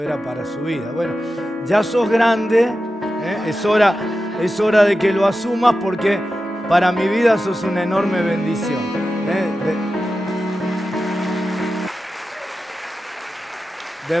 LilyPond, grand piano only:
\new Staff \with { instrumentName = "Grand piano" } { \time 6/8 \key cis \minor \tempo 4. = 61 <e b cis'>8 <e b cis'>8 <e b cis'>8 <e b cis'>8 <e b cis'>8 <e b cis'>8 | <fis a dis'>8 <fis a dis'>8 <fis a dis'>8 <fis a dis'>8 <a dis'>8 <fis a dis'>8 | <fis a e'>8 <fis a e'>8 <fis a e'>8 <fis a e'>8 <a e'>8 <fis a e'>8 | <gis cis' e'>8 <gis cis' e'>8 <gis cis' e'>8 <gis bis dis'>8 <gis bis dis'>8 <gis bis dis'>8 |
<e b cis'>8 <e b cis'>8 <e b cis'>8 <e b cis'>8 <e b cis'>8 <e b cis'>8 | <fis a dis'>8 <fis a dis'>8 <fis a dis'>8 <fis a dis'>8 <fis a dis'>8 <fis a dis'>8 | }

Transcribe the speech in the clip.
era para su vida. Bueno, ya sos grande, ¿eh? es, hora, es hora de que lo asumas porque para mi vida sos una enorme bendición. ¿eh? de